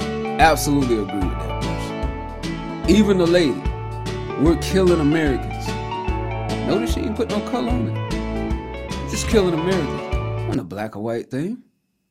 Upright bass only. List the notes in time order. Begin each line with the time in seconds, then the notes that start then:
Already playing: D2
0.41 A1
1.22 A1
2.03 E1
2.85 D2
3.66 A1
4.46 D2
5.27 A1
6.08 A1
6.89 E2
7.70 A1
8.10 A1
8.51 B1
8.91 C#2
9.32 D2
10.13 A1